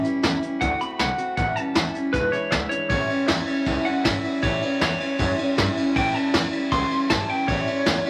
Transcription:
0.03 steel-string acoustic guitar G3 C#4 E4, muted upright bass stroke, closed hi-hat
0.22 upright bass E2, steel-string acoustic guitar E3 G3 C#4 E4, snare, closed hi-hat
0.41 steel-string acoustic guitar G3 C#4 E4, muted upright bass stroke, closed hi-hat
0.61 upright bass D2, steel-string acoustic guitar D3 A3 C4 F#4, clean electric guitar F#5, kick, closed hi-hat
0.79 steel-string acoustic guitar A3 C4 F#4, clean electric guitar B5, closed hi-hat
0.99 upright bass C2, steel-string acoustic guitar D3 A3 C4 F#4, clean electric guitar F#5, snare, closed hi-hat
1.18 steel-string acoustic guitar A3 C4 F#4, muted upright bass stroke, closed hi-hat
1.37 upright bass A1, steel-string acoustic guitar A2 E3 G3 C#4 E4, clean electric guitar F#5, kick, closed hi-hat
1.56 steel-string acoustic guitar G3 C#4 E4, clean electric guitar A5, muted upright bass stroke, closed hi-hat
1.74 upright bass E2, steel-string acoustic guitar E3 G3 C#4 E4, snare, closed hi-hat
1.94 steel-string acoustic guitar G3 C#4 E4, closed hi-hat
2.13 upright bass E1, steel-string acoustic guitar E2 B2 E3 G#3 D4 E4, clean electric guitar B4, kick, closed hi-hat
2.32 steel-string acoustic guitar E3 G#3 D4 E4, clean electric guitar C#5, muted upright bass stroke, closed hi-hat
2.51 upright bass D2, steel-string acoustic guitar E3 G#3 D4 E4, clean electric guitar E5, kick, snare, closed hi-hat
2.69 steel-string acoustic guitar G#3 D4 E4, clean electric guitar C#5, closed hi-hat
2.73 steel-string acoustic guitar E3
2.89 upright bass A1, steel-string acoustic guitar A2 E3 G3 C#4 E4, clean electric guitar C#5, kick, ride
3.08 steel-string acoustic guitar G3 C#4 E4, muted upright bass stroke, ride
3.27 upright bass E2, steel-string acoustic guitar E3 G3 C#4 E4, clean electric guitar E5, snare, ride
3.46 steel-string acoustic guitar G3 C#4 E4, clean electric guitar C#5, ride
3.65 upright bass C#2, steel-string acoustic guitar A2 E3 G3 C#4 E4, kick, ride
3.84 steel-string acoustic guitar G3 C#4 E4, clean electric guitar F#5, muted upright bass stroke, ride
4.04 upright bass G1, steel-string acoustic guitar E3 G3 C#4 E4, clean electric guitar E5, kick, snare, ride
4.23 steel-string acoustic guitar G3 C#4 E4, ride
4.42 upright bass A1, steel-string acoustic guitar A2 E3 G3 C#4 E4, clean electric guitar C#5, kick, ride
4.61 steel-string acoustic guitar G3 C#4 E4, muted upright bass stroke, ride
4.79 upright bass E2, steel-string acoustic guitar E3 G3 C#4 E4, clean electric guitar C#5, snare, ride
4.99 steel-string acoustic guitar G3 C#4 E4, ride
5.18 upright bass F#2, steel-string acoustic guitar A2 E3 G3 C#4 E4, kick, ride
5.37 steel-string acoustic guitar G3 C#4 E4, ride
5.55 upright bass G2, steel-string acoustic guitar E3 G3 C#4 E4, kick, snare, ride
5.76 steel-string acoustic guitar G3 C#4 E4, muted upright bass stroke, ride
5.95 upright bass A1, steel-string acoustic guitar A2 E3 G3 C#4 E4, clean electric guitar G5, kick, ride
6.14 steel-string acoustic guitar G3 C#4 E4, clean electric guitar A5, muted upright bass stroke, ride
6.34 upright bass E2, steel-string acoustic guitar E3 G3 C#4 E4, snare, ride
6.52 steel-string acoustic guitar G3 C#4 E4, ride
6.72 upright bass C#2, steel-string acoustic guitar A2 E3 G3 C#4 E4, clean electric guitar C6, kick, ride
6.90 steel-string acoustic guitar G3 C#4 E4, ride
7.10 upright bass G1, steel-string acoustic guitar E3 G3 C#4 E4, clean electric guitar A5, kick, snare, ride
7.29 steel-string acoustic guitar G3 C#4 E4, clean electric guitar G5, muted upright bass stroke, ride
7.48 upright bass A1, steel-string acoustic guitar A2 E3 G3 C#4 E4, clean electric guitar C#5, kick, ride
7.67 steel-string acoustic guitar G3 C#4 E4, muted upright bass stroke, ride
7.86 upright bass E2, steel-string acoustic guitar E3 G3 C#4 E4, snare, ride
8.04 steel-string acoustic guitar C#4 E4, muted upright bass stroke, ride

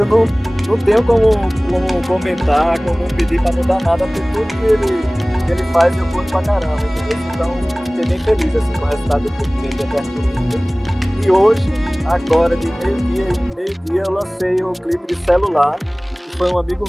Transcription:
Already playing: string section G#3 C#4 F#4 C#5, cello D#4, synth texture G#5
0.12 analog synth bass F#2, kalimba E4, djembe tone, shaker
0.26 kalimba B3, cello C#4, kick, shaker
0.44 kalimba F#4, djembe tone, low woodblock, shaker
0.59 kalimba B3, finger snap, shaker
0.78 kalimba B4, shaker
0.91 cello B3, kalimba B3, djembe tone, low woodblock, shaker
1.10 analog synth bass F#2, kalimba C#5, shaker
1.24 kalimba B3, cello C#4, kick, shaker
1.43 analog synth bass C#2, kalimba E4, low woodblock, shaker
1.56 kalimba B3, kick, shaker
1.75 kalimba G#4, djembe slap, shaker
1.89 kalimba B3, finger snap, low woodblock, shaker
2.08 kalimba B4, djembe slap, shaker
2.21 cello A#3, kalimba B3, djembe tone, shaker
2.40 kalimba C#5, djembe bass, low woodblock, shaker
2.54 cello G#3, kalimba B3, shaker
2.73 kalimba E4, shaker
2.87 analog synth bass C#2, kalimba B3, kick, djembe tone, low woodblock, shaker
3.05 analog synth bass G#1, kalimba G#4, djembe slap, shaker
3.19 kalimba B3, cello B3, finger snap, shaker
3.38 kalimba B4, djembe slap, djembe tone, low woodblock, shaker
3.52 analog synth bass C#2, kalimba B3, djembe tone, shaker
3.71 kalimba C#5, shaker
3.85 analog synth bass E2, kalimba B3, cello D#4, kick, low woodblock, shaker
4.04 kalimba E4, shaker
4.17 kalimba B3, kick, shaker
4.36 kalimba G#4, djembe slap, low woodblock, shaker
4.50 kalimba B3, cello E4, finger snap, shaker
4.69 kalimba B4, djembe slap, shaker
4.83 kalimba B3, djembe tone, low woodblock, shaker
5.02 kalimba D#5, djembe bass, shaker
5.15 analog synth bass G#2, kalimba B3, cello F#4, shaker
5.34 analog synth bass E2, kalimba E4, djembe tone, low woodblock, shaker
5.48 kalimba B3, cello E4, kick, shaker
5.67 kalimba G#4, djembe tone, shaker
5.81 kalimba B3, finger snap, low woodblock, shaker
6.00 kalimba B4, shaker
6.12 kalimba B3, cello D#4, djembe tone, shaker
6.32 analog synth bass E2, kalimba D#5, low woodblock, shaker
6.46 kalimba B3, cello E4, kick, shaker
6.65 analog synth bass B1, kalimba E4, shaker
6.78 kalimba B3, kick, low woodblock, shaker
6.97 kalimba G#4, djembe slap, shaker
7.11 kalimba B3, finger snap, shaker
7.30 kalimba B4, djembe slap, low woodblock, shaker
7.43 kalimba B3, cello C#4, djembe tone, shaker
7.62 kalimba D#5, djembe bass, shaker
7.76 cello B3, kalimba B3, low woodblock, shaker
7.95 kalimba E4, shaker
8.08 analog synth bass E2, kick, djembe tone, shaker
8.27 analog synth bass B1, kalimba E4, djembe slap, low woodblock, shaker
8.41 kalimba E5, finger snap, shaker
8.60 kalimba G#4, djembe slap, djembe tone, shaker
8.72 analog synth bass E2, kalimba B4, djembe tone, low woodblock, shaker
8.93 kalimba G#4, shaker
9.06 analog synth bass F#2, string section G#3, cello B3, kalimba B3, kick, shaker
9.25 kalimba E4, shaker
9.39 kalimba B3, cello C#4, kick, low woodblock, shaker
9.58 kalimba F#4, djembe slap, shaker
9.72 kalimba B3, finger snap, shaker
9.91 kalimba B4, djembe slap, low woodblock, shaker
10.04 kalimba B3, djembe tone, shaker
10.23 kalimba C#5, djembe bass, shaker
10.37 analog synth bass B2, kalimba B3, cello B3, low woodblock, shaker
10.56 analog synth bass F#2, kalimba E4, djembe tone, shaker
10.69 kalimba B3, kick, shaker
10.88 kalimba F#4, djembe tone, low woodblock, shaker
11.02 kalimba B3, cello C#4, finger snap, shaker
11.21 kalimba B4, shaker
11.35 kalimba B3, djembe tone, low woodblock, shaker
11.54 analog synth bass F#2, kalimba C#5, shaker
11.67 kalimba B3, cello D#4, kick, shaker
11.86 analog synth bass C#2, string section C#4, kalimba E4, low woodblock, shaker
12.00 kalimba B3, cello C#4, kick, shaker
12.19 kalimba G#4, djembe slap, shaker
12.33 kalimba B3, finger snap, low woodblock, shaker
12.51 kalimba B4, djembe slap, shaker
12.55 string section F#4
12.65 kalimba B3, cello B3, djembe tone, shaker
12.84 kalimba C#5, djembe bass, low woodblock, shaker
12.98 kalimba B3, shaker
13.17 kalimba E4, shaker
13.30 analog synth bass C#2, kalimba B3, kick, djembe tone, low woodblock, shaker

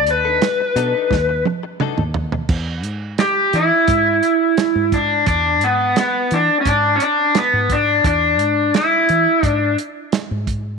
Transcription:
0.07 fingered electric bass D#2, muted clean electric guitar stroke, closed hi-hat
0.11 electric slide guitar B4
0.25 clean electric guitar D4 D#4 A4
0.42 muted clean electric guitar stroke, snare, closed hi-hat
0.60 muted clean electric guitar stroke
0.76 fingered electric bass B2, clean electric guitar F#3 D4 D#4 A4, closed hi-hat
0.94 clean electric guitar D4 D#4 A4
1.11 fingered electric bass D#2, kick, snare
1.29 muted clean electric guitar stroke
1.45 muted clean electric guitar stroke, high tom
1.63 muted clean electric guitar stroke
1.80 clean electric guitar F#3 D4 D#4 A4, mid tom
1.98 fingered electric bass D#2, mid tom
2.14 muted clean electric guitar stroke, floor tom
2.32 muted clean electric guitar stroke, floor tom
2.49 fingered electric bass E2, kick, crash
2.83 fingered electric bass G#2, closed hi-hat
3.18 electric slide guitar G4, snare, closed hi-hat
3.53 fingered electric bass E3, electric slide guitar E4, closed hi-hat
3.88 fingered electric bass G#2, kick, closed hi-hat
4.23 closed hi-hat
4.57 snare, closed hi-hat
4.75 fingered electric bass G#2
4.92 electric slide guitar D4, kick, closed hi-hat
5.26 fingered electric bass E2, electric slide guitar D4, kick, closed hi-hat
5.61 fingered electric bass G#2, electric slide guitar B3, closed hi-hat
5.96 electric slide guitar B3, snare, closed hi-hat
6.31 fingered electric bass E3, electric slide guitar D4, closed hi-hat
6.61 electric slide guitar C#4
6.65 fingered electric bass G#2, electric slide guitar D4, kick, closed hi-hat
6.96 electric slide guitar C#4
7.00 electric slide guitar D4, closed hi-hat
7.35 electric slide guitar B3, snare, closed hi-hat
7.53 fingered electric bass G#2
7.70 electric slide guitar D4, kick, closed hi-hat
8.04 fingered electric bass E2, electric slide guitar D4, kick, closed hi-hat
8.39 fingered electric bass G#2, closed hi-hat
8.74 electric slide guitar E4, snare, closed hi-hat
9.09 fingered electric bass E3, closed hi-hat
9.43 fingered electric bass G#2, electric slide guitar D4, kick, closed hi-hat
9.78 closed hi-hat
10.12 snare, closed hi-hat
10.31 fingered electric bass G#2
10.47 kick, closed hi-hat

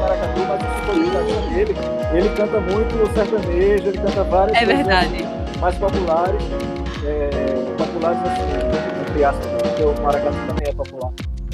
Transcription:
Already playing: tonewheel organ G#3 B3 A#4, upright piano B3 D#4 G#4 A#4, vibraphone D#5
0.13 horn section G#3 B3 D#4 G#4, closed hi-hat
0.25 fingered electric bass G#1, upright piano B3 D#4 G#4 A#4, vibraphone F#5
0.36 fingered electric bass D#2, horn section A#3 B3 D#4 A#4, snare, closed hi-hat
0.59 fingered electric bass G#2, horn section A#3 B3 D#4 A#4, upright piano B3 D#4 G#4 A#4, closed hi-hat
0.66 vibraphone A#5
0.73 vibraphone G#5
0.83 fingered electric bass G#2, kick, closed hi-hat
0.93 upright piano B3 D#4 G#4 A#4, closed hi-hat
1.05 fingered electric bass D#2, horn section F#3 B3 D#4 F#4, vibraphone G#5, kick, closed hi-hat
1.29 fingered electric bass F2, snare, closed hi-hat
1.40 upright piano B3 D#4 G#4 A#4
1.52 fingered electric bass F#1, vibraphone F5, snare, closed hi-hat
1.64 fingered electric bass G1, snare
1.75 fingered electric bass G#1, upright piano B3 D#4 G#4 C#5, vibraphone D#5, closed hi-hat
1.98 horn section G#3 B3 D#4 G#4, closed hi-hat
2.09 fingered electric bass G#1, upright piano B3 D#4 G#4 A#4, vibraphone D#5
2.21 fingered electric bass B1, horn section A#3 B3 D#4 A#4, vibraphone A#4, snare, closed hi-hat
2.44 fingered electric bass D#2, horn section A#3 B3 D#4 A#4, upright piano B3 D#4 G#4 A#4, vibraphone A#4, closed hi-hat
2.68 clean electric guitar F#4, kick, closed hi-hat
2.80 upright piano B3 D#4 G#4 A#4, muted fingered electric bass stroke
2.91 fingered electric bass D#2, horn section G#3 B3 D#4 G#4, clean electric guitar G#4, kick, closed hi-hat
3.14 fingered electric bass A#1, clean electric guitar A#4, snare, closed hi-hat
3.26 upright piano B3 D#4 G#4 A#4
3.31 vibraphone C5
3.38 fingered electric bass C#2, tonewheel organ F3 C#4, upright piano C#4 D#4 G#4 C#5, vibraphone C#5, kick, snare, closed hi-hat
3.44 upright piano F4
3.50 fingered electric bass C2, snare
3.61 fingered electric bass C#2, kick, closed hi-hat
3.85 closed hi-hat
3.96 fingered electric bass C#2, upright piano C#4 F4 G#4 C#5, vibraphone D#5
4.07 snare, closed hi-hat
4.31 fingered electric bass G#2, upright piano C#4 F4 G#4 C#5, closed hi-hat
4.44 vibraphone F#5
4.54 fingered electric bass C#3, kick, closed hi-hat
4.65 upright piano C#4 E4 G#4 C#5, closed hi-hat
4.72 upright piano F3
4.77 fingered electric bass G#1, kick, closed hi-hat
4.99 fingered electric bass F1, vibraphone G#5, snare, closed hi-hat
5.12 upright piano C#4 F4 G#4 C#5
5.17 vibraphone E5
5.23 fingered electric bass B1, vibraphone F5, snare, closed hi-hat
5.34 fingered electric bass C2
5.46 fingered electric bass C#2, upright piano C#4 F4 G#4 C#5, closed hi-hat
5.70 kick, closed hi-hat
5.80 fingered electric bass C#2, upright piano C#4 F4 G#4 C#5
5.92 fingered electric bass F2, snare, closed hi-hat
6.15 fingered electric bass G#2, upright piano C#4 F4 G#4 B4, closed hi-hat
6.39 fingered electric bass C#3, kick, closed hi-hat
6.50 upright piano C#4 F4 G#4 C#5, closed hi-hat
6.62 fingered electric bass G#1, kick, closed hi-hat
6.86 kick, crash
7.32 fingered electric bass F#1, tonewheel organ F#3 A#3 C#4, upright piano A#3 C#4 F#4 A#4 C#5, vibraphone D#5, kick, closed hi-hat
7.56 vibraphone C#5, closed hi-hat
7.66 fingered electric bass F#1, upright piano A#3 C#4 F#4 A#4 C#5
7.78 fingered electric bass C#2, vibraphone F5, snare, closed hi-hat
8.01 fingered electric bass F#2, upright piano A#3 C#4 F#4 A#4 C#5, vibraphone F#5, closed hi-hat
8.13 closed hi-hat
8.25 fingered electric bass F#2, horn section F#3 A#3 C#4 F#4, vibraphone F#5, kick, closed hi-hat
8.37 upright piano A#3 C#4 F#4 A#4 C#5, closed hi-hat
8.48 fingered electric bass C#2, horn section F#3 A#3 C#4 F#4, vibraphone D#5, kick, closed hi-hat
8.71 fingered electric bass D#2, horn section F#3 A#3 C#4 F#4, snare, closed hi-hat
8.84 upright piano A#3 C#4 F#4 A#4 C#5
8.94 fingered electric bass G#1, vibraphone C#5, closed hi-hat
9.06 fingered electric bass A1, snare
9.17 fingered electric bass A#1, tonewheel organ G#3 D4, upright piano A#3 D4 F4 G#4 A#4, vibraphone C5, closed hi-hat
9.41 vibraphone D5, closed hi-hat
9.52 fingered electric bass A#1, upright piano A#3 D4 F4 G#4 A#4
9.63 fingered electric bass F2, snare, closed hi-hat
9.87 fingered electric bass A#2, upright piano A#3 D4 F4 G#4 A#4, closed hi-hat
10.10 fingered electric bass A#2, horn section G#3 D4 F4 G#4, kick, closed hi-hat
10.21 upright piano A#3 D4 F4 G#4 A#4, closed hi-hat
10.33 fingered electric bass F2, horn section G#3 D4 F4 G#4, kick, closed hi-hat
10.55 fingered electric bass F2, horn section D4

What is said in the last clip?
maracatu, mas se for Instagram dele, ele canta muito sertanejo, ele canta várias é verdade. Assim, mais populares é, populares assim, entre aspas, né? porque o maracatu também é popular.